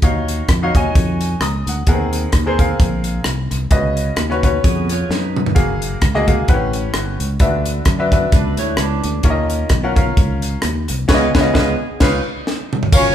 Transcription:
0.02 D#2 D#3 D#4 F#4 C#5 F5, kick, closed hi-hat
0.28 closed hi-hat
0.49 F2, kick, cross-stick, closed hi-hat
0.63 D#4 F#4 C#5 F5
0.74 D#2 D#4 F#4 C#5 G#5, kick, closed hi-hat
0.95 F2, kick, closed hi-hat
1.21 closed hi-hat
1.40 C#2 A#5 D#6, cross-stick, closed hi-hat
1.67 D2 F#5, closed hi-hat
1.87 D#2 D#3 B3 G#4 A#4 F#5, kick, closed hi-hat
1.93 C4
2.13 closed hi-hat
2.32 D#2, kick, cross-stick, closed hi-hat
2.46 C4 G#4 A#4 C5
2.58 C4 G#4 A#4 F5, kick, closed hi-hat
2.79 A#1, kick, closed hi-hat
3.04 closed hi-hat
3.24 C2, cross-stick, closed hi-hat
3.51 C2, cross-stick, closed hi-hat
3.71 C#2 C#3 C#4 F#4 B4 D#5, kick, closed hi-hat
3.97 closed hi-hat
4.17 D#2, cross-stick, closed hi-hat
4.30 C#4 F#4 B4 C#5, cross-stick
4.43 C#4 F#4 B4 C#5, kick, closed hi-hat
4.64 F2 B3 G#4, kick, closed hi-hat
4.89 F4 C#5, closed hi-hat
5.09 F#2 D#4 B4, snare
5.36 mid tom
5.46 floor tom
5.55 F#1 A#3 F#4 G#4 F5, kick, closed hi-hat
5.82 closed hi-hat
6.01 C#2, kick, cross-stick, closed hi-hat
6.14 A#3 F#4 G#4 D#5, cross-stick
6.27 A#3 F#4 G#4 F5, kick, closed hi-hat
6.48 A1 A2 C4 G4 B4 F#5, kick, closed hi-hat
6.54 C#4
6.73 closed hi-hat
6.94 G1, cross-stick, closed hi-hat
7.20 C#2, closed hi-hat
7.40 D2 D3 D4 F4 B4 E5, kick, closed hi-hat
7.45 F#4
7.66 closed hi-hat
7.85 F#2, kick, cross-stick, closed hi-hat
7.99 D4 F#4 B4 E5
8.12 D4 F#4 B4 E5, kick, closed hi-hat
8.32 C#2 D4 B4, kick, closed hi-hat
8.57 D2 E4 C#5, closed hi-hat
8.77 C#2 D4 B4, cross-stick, closed hi-hat
9.04 D2, closed hi-hat
9.23 D#2 D#3 C#4 F4 A#4 C#5, kick, closed hi-hat
9.30 D#5
9.50 closed hi-hat
9.69 B1, kick, cross-stick, closed hi-hat
9.84 C#4 F4 A#4 F#5
9.96 C#4 F4 A#4 F5, kick, closed hi-hat
10.17 C#2, kick, closed hi-hat
10.42 closed hi-hat
10.62 D#2, cross-stick, closed hi-hat
10.88 C2, cross-stick, closed hi-hat
11.08 C#2 C#3 B3 C#4 F4 G#4 B4 C#5, kick, snare, crash
11.14 D#5
11.34 C#2 C#3 B3 C#4 F4 G#4 B4 C#5, kick, snare
11.41 D#5
11.54 C#2 B3 C#4 F4 G#4 B4 D#5, kick, snare
12.00 C#2 C#4 D#4 F4 B4 F5, kick, snare, crash
12.47 snare
12.73 mid tom
12.83 floor tom
12.92 F#1 F#3 C#4 F4 A#4 C#5 F5, kick, crash, tambourine

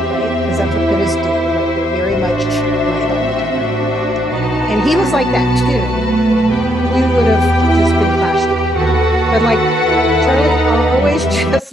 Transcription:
Already playing: E2 C4 G4 C5 E5
0.61 E4
2.11 A1 D4 F#4 E5
3.23 C4
3.60 D4
4.32 B1 D#4 B4 A5
5.05 B3
5.78 A3
6.53 E2 B3 G4 G5
7.66 E4
8.02 G4
8.76 D#2 F#4 A4 B4 F#5
9.88 E4
10.25 D#4
11.00 E2 G3 G4 E5

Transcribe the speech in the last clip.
right? Because that's what pittas do. Like they're very much right all the time. And he was like that too. We would have just been clashing. But like Charlie always just